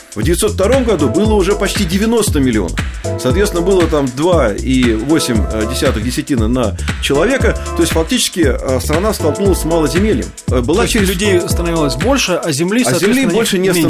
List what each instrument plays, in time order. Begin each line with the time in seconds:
0.12 closed hi-hat, shaker
0.22 fm bass D1, kick, shaker
0.38 shaker
0.48 fm bass F2, open hi-hat
0.63 fm bass D2, closed hi-hat, shaker
0.73 kick, clap, shaker
0.89 closed hi-hat, shaker
0.99 fm bass G2, synth stab F4 A4 B4 E5, open hi-hat
1.15 closed hi-hat, shaker
1.24 fm bass G1, synth stab F4 A4 B4 E5, kick, shaker
1.40 closed hi-hat, shaker
1.50 synth stab F4 A4 B4 E5, open hi-hat
1.66 closed hi-hat, shaker
1.76 fm bass G1, kick, clap, shaker
1.91 kick, shaker
2.02 open hi-hat
2.17 closed hi-hat, shaker
2.27 fm bass G2, kick, shaker
2.43 shaker
2.53 fm bass B1, open hi-hat
2.68 fm bass G1, closed hi-hat, shaker
2.78 kick, clap, shaker
2.94 closed hi-hat, shaker
3.04 fm bass G2, synth stab F4 A4 B4 E5, open hi-hat
3.20 closed hi-hat, shaker
3.29 fm bass G1, synth stab F4 A4 B4 E5, kick, shaker
3.45 closed hi-hat, shaker
3.55 synth stab F4 A4 B4 E5, open hi-hat
3.71 closed hi-hat, shaker
3.81 fm bass G1, kick, clap, shaker
3.97 shaker
4.07 open hi-hat
4.22 closed hi-hat, shaker
4.32 kick, shaker
4.48 closed hi-hat, shaker
4.58 fm bass B1, open hi-hat
4.74 fm bass G1, closed hi-hat, shaker
4.83 kick, clap, shaker
4.99 closed hi-hat, shaker
5.09 synth stab F4 A4 B4 E5, open hi-hat
5.25 closed hi-hat, shaker
5.35 fm bass D2, synth stab F4 C5 D5 E5, kick, shaker
5.50 closed hi-hat, shaker
5.60 synth stab F4 C5 D5 E5, open hi-hat
5.76 closed hi-hat, shaker
5.86 fm bass D2, kick, clap, shaker
6.02 kick, shaker
6.12 open hi-hat
6.27 closed hi-hat, shaker
6.38 fm bass D1, kick, shaker
6.53 shaker
6.63 fm bass F2, open hi-hat
6.79 fm bass D2, closed hi-hat, shaker
6.88 kick, clap, shaker
7.04 closed hi-hat, shaker
7.14 fm bass D1, synth stab F4 C5 D5 E5, open hi-hat
7.30 closed hi-hat, shaker
7.40 fm bass D2, synth stab F4 C5 D5 E5, kick, shaker
7.56 closed hi-hat, shaker
7.65 synth stab F4 C5 D5 E5, open hi-hat
7.81 closed hi-hat, shaker
7.91 fm bass D2, kick, clap, shaker
8.07 shaker
8.17 open hi-hat
8.33 closed hi-hat, shaker
8.43 fm bass D1, kick, shaker
8.59 shaker
8.68 fm bass F2, open hi-hat
8.84 fm bass D2, closed hi-hat, shaker
8.94 kick, clap, shaker
9.09 closed hi-hat, shaker
9.19 fm bass G2, synth stab F4 A4 B4 E5, open hi-hat
9.35 closed hi-hat, shaker
9.45 fm bass G1, synth stab F4 A4 B4 E5, kick, shaker
9.61 closed hi-hat, shaker
9.70 synth stab F4 A4 B4 E5, open hi-hat
9.86 closed hi-hat, shaker
9.96 fm bass G1, kick, clap, shaker
10.12 kick, shaker
10.22 open hi-hat
10.38 closed hi-hat, shaker
10.48 fm bass G2, kick, shaker
10.64 shaker
10.73 fm bass B1, open hi-hat
10.89 fm bass G1, closed hi-hat, shaker
10.99 kick, clap, shaker
11.14 closed hi-hat, shaker
11.24 fm bass G2, synth stab F4 A4 B4 E5, open hi-hat
11.40 closed hi-hat, shaker
11.50 fm bass G1, synth stab F4 A4 B4 E5, kick, shaker
11.66 closed hi-hat, shaker
11.76 synth stab F4 A4 B4 E5, open hi-hat
11.91 closed hi-hat, shaker
12.01 fm bass G1, kick, clap, shaker
12.17 closed hi-hat, shaker
12.27 open hi-hat
12.43 closed hi-hat, shaker
12.53 shaker
12.68 closed hi-hat, shaker
12.79 open hi-hat
12.94 closed hi-hat, shaker
13.04 clap, shaker
13.20 closed hi-hat, shaker
13.30 open hi-hat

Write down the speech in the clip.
В 1902 году было уже почти 90 миллионов. Соответственно, было там 2,8 десятины на человека. То есть, фактически, э, страна столкнулась с малоземельем. Э, была То через... людей становилось больше, а земли, а земли больше не меньше.